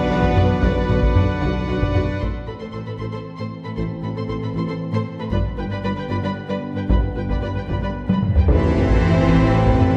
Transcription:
Already playing: trombone section F#3 D4, french horn section B3, pipe organ D4 B4 D5 F#5, violin section B4
0.09 tuba B1, double bass section B1, cello section E3, viola section F#4 D5, violin section F#5
0.23 taiko
0.35 tuba B1, double bass section B1, cello section F#3, viola section F#4 D5, violin section F#5, taiko low-mid
0.62 tuba B1, double bass section B1, cello section D3, french horn section B3, viola section F#4 D5, violin section B4 F#5, taiko
0.88 tuba B1, double bass section B1, viola section F#4 D5, violin section F#5, taiko low-mid
1.02 taiko
1.15 tuba B1, double bass section B1, viola section F#4 D5, violin section F#5, taiko low-mid
1.41 tuba B1, double bass section B1, viola section F#4 D5, violin section F#5, taiko
1.68 tuba B1, double bass section B1, viola section F#4 D5, violin section F#5
1.82 taiko
1.94 tuba B1, double bass section B1, viola section F#4 D5, violin section F#5, taiko low-mid
2.20 double bass section A1, tuba A1, cello section A2, trombone section E3 C4, french horn section C4 A4, viola section A4, violin section C5 C6, taiko
2.47 double bass section A1, tuba A1, cello section A2, viola section A4, violin section B4 B5
2.60 cello section A2, viola section A4, violin section C5 C6
2.72 double bass section A1, tuba A1, cello section A2, viola section A4, violin section C5 C6
2.86 cello section A2, viola section A4, violin section B4 B5
2.99 double bass section A1, tuba A1, cello section A2, viola section A4, violin section C5 C6
3.13 cello section A2, viola section A4, violin section C5 C6
3.37 cello section A2, viola section A4, violin section C5 C6
3.64 cello section A2, viola section A4, violin section B4 B5
3.77 double bass section A1, tuba A1, cello section A2, viola section A4, violin section C5 C6
4.02 double bass section A1, tuba A1, cello section A2, viola section A4, violin section B4 B5
4.16 cello section A2, viola section A4, violin section C5 C6
4.28 double bass section A1, tuba A1, cello section A2, viola section A4, violin section C5 C6
4.42 cello section A2, viola section A4, violin section B4 B5
4.54 double bass section A1, tuba A1, cello section A2, viola section A4, violin section C5 C6
4.68 cello section A2, viola section A4, violin section C5 C6
4.93 cello section A2, viola section A4, violin section C5 C6
5.19 cello section A2, viola section A4, violin section B4 B5
5.31 double bass section G1, tuba G1, cello section G2, trombone section D3 B3, french horn section D4 G4, viola section B4, violin section D5 B5, taiko
5.58 double bass section G1, tuba G1, cello section G2, viola section B4, violin section B4 G5
5.70 cello section G2, viola section B4, violin section D5 B5
5.83 double bass section G1, tuba G1, cello section G2, viola section B4, violin section D5 B5
5.97 cello section G2, violin section B4 G5, viola section B4
6.10 double bass section G1, tuba G1, cello section G2, viola section B4, violin section D5 B5
6.23 cello section G2, viola section B4, violin section D5 B5
6.49 cello section G2, viola section B4, violin section D5 B5
6.75 cello section G2, violin section B4 G5, viola section B4
6.88 double bass section G1, tuba G1, cello section G2, viola section B4, violin section D5 B5, taiko
7.15 double bass section G1, tuba G1, cello section G2, violin section B4 G5, viola section B4
7.28 cello section G2, viola section B4, violin section D5 B5, taiko
7.41 double bass section G1, tuba G1, cello section G2, viola section B4, violin section D5
7.46 violin section B5
7.55 cello section G2, viola section B4, violin section B4 G5
7.67 double bass section G1, tuba G1, cello section G2, viola section B4, violin section D5, taiko
7.73 violin section B5
7.81 cello section G2, viola section B4, violin section D5 B5
8.08 cello section G2, viola section B4, violin section D5, taiko high
8.13 violin section B5
8.22 taiko low-mid
8.35 cello section G2, viola section B4, violin section B4 G5, taiko low
8.47 double bass section A1, tuba A1, timpani A2, cello section E3, viola section E3, french horn section C4, pipe organ E4 A4 A5 B5, violin section B4 C5, taiko, tam-tam, sub drop
8.51 trombone section C4
8.75 violin section B4, taiko low-mid
8.88 taiko
9.01 violin section B4, taiko low-mid
9.27 double bass section A1, tuba A1, violin section B4, taiko
9.53 violin section B4
9.66 taiko
9.78 violin section B4, taiko low-mid

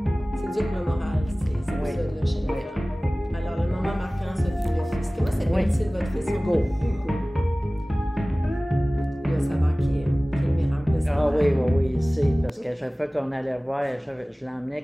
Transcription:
0.06 fm bass F1, synth arpeggio sound F3, synth keys C4 F4 G#4, clean electric guitar G#4, kick, closed hi-hat
0.20 synth arpeggio sound G#3
0.33 synth keys C4 F4 G#4, synth arpeggio sound C4, clean electric guitar G#4, closed hi-hat
0.46 synth arpeggio sound F4
0.60 fm bass F1, synth arpeggio sound F5, snare, closed hi-hat
0.73 synth arpeggio sound F4
0.87 fm bass F1, synth keys C4 F4 G#4, synth arpeggio sound C4, kick, closed hi-hat
1.00 synth arpeggio sound G#3
1.14 fm bass F1, synth arpeggio sound F3, kick, closed hi-hat
1.27 synth arpeggio sound G#3
1.41 fm bass G1, synth arpeggio sound C4, kick, closed hi-hat
1.55 synth arpeggio sound F4, mid tom
1.68 fm bass F1, synth arpeggio sound F5, snare, closed hi-hat
1.82 synth keys C4 F4 G#4
1.95 fm bass G1, closed hi-hat
2.08 synth arpeggio sound G#3
2.22 fm bass F1, synth arpeggio sound F3, synth keys C4 D#4 G#4, kick, closed hi-hat
2.36 synth arpeggio sound G#3
2.49 synth arpeggio sound C4, synth keys C4 D#4 G#4, clean electric guitar A#4, closed hi-hat
2.63 synth arpeggio sound D#4
2.76 fm bass F1, synth arpeggio sound F4, snare, closed hi-hat
2.90 synth arpeggio sound D#4
3.03 fm bass F1, synth arpeggio sound C4, synth keys C4 D#4 G#4, clean electric guitar G#4, kick, closed hi-hat
3.17 synth arpeggio sound G#3
3.30 fm bass F1, synth arpeggio sound F3, closed hi-hat
3.44 synth arpeggio sound G#3
3.57 fm bass G1, synth arpeggio sound C4, kick, closed hi-hat
3.71 synth arpeggio sound D#4, mid tom
3.84 fm bass F1, synth arpeggio sound F4, clean electric guitar G4, snare, closed hi-hat
4.11 fm bass G1, closed hi-hat
4.25 synth arpeggio sound G#3
4.38 fm bass F1, synth arpeggio sound F3, synth keys C4 D#4 G#4, clean electric guitar F4, kick, closed hi-hat
4.52 synth arpeggio sound G#3
4.65 synth arpeggio sound C4, synth keys C4 D#4 A#4, closed hi-hat, mid tom
4.79 synth arpeggio sound D#4
4.92 fm bass F1, synth arpeggio sound F4, snare, closed hi-hat
5.06 synth arpeggio sound D#4
5.19 fm bass F1, synth keys C4 D#4 G#4, synth arpeggio sound C4, kick, closed hi-hat
5.33 synth arpeggio sound G#3, mid tom
5.46 fm bass F1, synth arpeggio sound F3, kick, closed hi-hat
5.60 synth arpeggio sound G#3, mid tom
5.73 fm bass G1, synth arpeggio sound C4, kick, closed hi-hat
5.87 synth arpeggio sound D#4
6.00 fm bass F1, synth arpeggio sound F4, snare, closed hi-hat
6.14 synth keys C4 D#4 G4
6.27 fm bass G1, clean electric guitar G#4, closed hi-hat
6.41 synth arpeggio sound G#3
6.54 fm bass G#1, synth keys C4 D#4 G#4, kick, closed hi-hat
6.81 synth keys C4 D#4 G4, kick, closed hi-hat
7.09 fm bass G#1, clean electric guitar A#4, snare, closed hi-hat
7.22 synth keys C4 D#4 G#4
7.36 fm bass A#1, clean electric guitar A#4, kick, closed hi-hat, mid tom
7.63 fm bass G#1, synth keys C4 D#4 G#4, closed hi-hat
7.90 fm bass G#1, synth keys C4 D#4 G#4, clean electric guitar G#4, kick, closed hi-hat
8.17 fm bass G#1, snare, closed hi-hat
8.30 synth keys C4 D#4 G#4, mid tom
8.44 fm bass G#1, clean electric guitar F4, closed hi-hat
8.71 fm bass C#2, synth keys C#4 F4 G#4, kick, closed hi-hat
8.98 synth keys C#4 F4 G#4, closed hi-hat
9.25 fm bass C#2, snare, closed hi-hat
9.38 synth keys C#4 F4 G#4
9.52 fm bass D#2, closed hi-hat, mid tom
9.79 fm bass C#2, synth keys C#4 F4 G#4, kick, closed hi-hat
10.06 fm bass C#2, synth keys C#4 F4 G#4, kick, closed hi-hat
10.33 fm bass C#2, snare, closed hi-hat
10.46 synth keys C#4 F4 G#4, mid tom
10.60 fm bass C#2, closed hi-hat
10.87 fm bass D#2, synth keys A#3 D#4 G4, kick, closed hi-hat
11.14 synth keys A#3 D#4 G4, kick, closed hi-hat
11.41 fm bass D#2, snare, closed hi-hat
11.55 synth keys A#3 D#4 G4
11.68 fm bass F2, kick, closed hi-hat, mid tom
11.95 fm bass D#2, synth keys A#3 D#4 G4, closed hi-hat
12.22 fm bass D#2, synth keys A#3 D#4 G4, kick, closed hi-hat

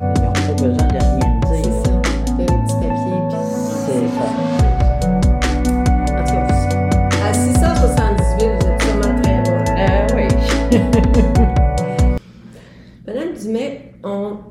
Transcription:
Already playing: 808-style bass F#2, synth keys B2 D3 F#3 B3 D4, tine electric piano B3 B4 D5 F#5
0.16 808-style bass F#2, synth keys B3, kick, closed hi-hat
0.36 synth keys D4, snare, clap, closed hi-hat
0.58 synth keys B3, tine electric piano B3, closed hi-hat
0.79 808-style bass B1, synth keys F#3, tine electric piano F#5, kick, closed hi-hat
0.90 kick
1.00 synth keys D3, tine electric piano D5, kick, open hi-hat
1.21 808-style bass A1, synth keys A2, tine electric piano A5, kick, closed hi-hat
1.42 808-style bass A1, synth keys E3, tine electric piano C#5, kick
1.64 synth keys A3, tine electric piano B4, closed hi-hat
1.85 808-style bass A1, synth keys B3, kick, closed hi-hat
2.05 synth keys C#4, snare, clap, closed hi-hat
2.27 synth keys B3, tine electric piano B3, closed hi-hat
2.48 808-style bass A2, synth keys A3, tine electric piano A5, kick, closed hi-hat
2.69 synth keys E3, tine electric piano C#5, closed hi-hat
2.80 808-style bass G1
2.90 synth keys A2, tine electric piano A5, riser
3.11 synth keys E3, tine electric piano C#5
3.32 synth keys A3, tine electric piano B4
3.54 synth keys B3
3.75 synth keys C#4
3.96 synth keys B3, tine electric piano B3
4.17 synth keys A3, tine electric piano A5
4.38 synth keys E3, tine electric piano C#5
4.59 808-style bass B1, synth keys B2, flute section D4 F#4 B4 F#5, tine electric piano F#5, kick, closed hi-hat, impact
4.80 808-style bass B1, synth keys D3, tine electric piano D5, kick
5.01 808-style bass F#3, synth keys F#3, tine electric piano B4, closed hi-hat
5.23 808-style bass B1, synth keys B3, kick, closed hi-hat
5.43 synth keys D4, snare, clap, closed hi-hat
5.65 synth keys B3, tine electric piano B3, closed hi-hat
5.86 808-style bass B1, synth keys F#3, tine electric piano F#5, kick, closed hi-hat
6.07 synth keys D3, tine electric piano D5, closed hi-hat
6.28 synth keys B2, tine electric piano F#5, closed hi-hat
6.49 808-style bass F#2, synth keys D3, tine electric piano D5, kick
6.71 synth keys F#3, tine electric piano B4, closed hi-hat
6.92 808-style bass F#2, synth keys B3, kick, closed hi-hat
7.12 synth keys D4, snare, clap, closed hi-hat
7.34 synth keys B3, tine electric piano B3, closed hi-hat
7.55 808-style bass B1, synth keys F#3, tine electric piano F#5, kick, closed hi-hat
7.66 kick
7.76 synth keys D3, tine electric piano D5, kick, open hi-hat
7.97 808-style bass A1, synth keys A2, flute section C#4 A4 B4 E5, tine electric piano A5, kick, closed hi-hat
8.18 808-style bass A1, synth keys E3, tine electric piano C#5, kick
8.40 synth keys A3, tine electric piano B4, closed hi-hat
8.61 808-style bass A1, synth keys B3, kick, closed hi-hat
8.81 synth keys C#4, snare, clap, closed hi-hat
9.03 tine electric piano B3, synth keys B3, closed hi-hat
9.24 808-style bass A2, synth keys A3, tine electric piano A5, kick, closed hi-hat
9.45 synth keys E3, tine electric piano C#5, closed hi-hat
9.66 808-style bass G1, synth keys A2, tine electric piano A5, closed hi-hat
9.87 808-style bass A1, synth keys E3, tine electric piano C#5, kick
10.09 synth keys A3, tine electric piano B4, closed hi-hat
10.30 808-style bass A1, synth keys B3, kick, closed hi-hat
10.50 synth keys C#4, snare, clap, closed hi-hat
10.72 808-style bass A2, synth keys B3, tine electric piano B3, closed hi-hat
10.83 808-style bass A1
10.93 808-style bass A1, synth keys A3, tine electric piano A5, kick, closed hi-hat
11.04 kick
11.14 synth keys E3, tine electric piano C#5, kick, open hi-hat
11.35 808-style bass B1, synth keys B2, flute section D4 F#4 F#5, tine electric piano F#5, kick, closed hi-hat
11.56 808-style bass B1, synth keys D3, tine electric piano D5, kick
11.78 synth keys F#3, 808-style bass F#3, tine electric piano B4, closed hi-hat
11.99 808-style bass B1, synth keys B3, kick, closed hi-hat

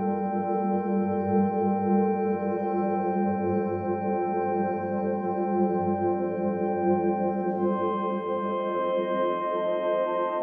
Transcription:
Already playing: ambient pad G3 F4 A4 A#4 G5, glass harmonica G5
1.82 ambient pad C5
7.47 ambient pad F4, glass harmonica C6
7.83 ambient pad D#5
8.99 ambient pad A5
9.23 ambient pad G5

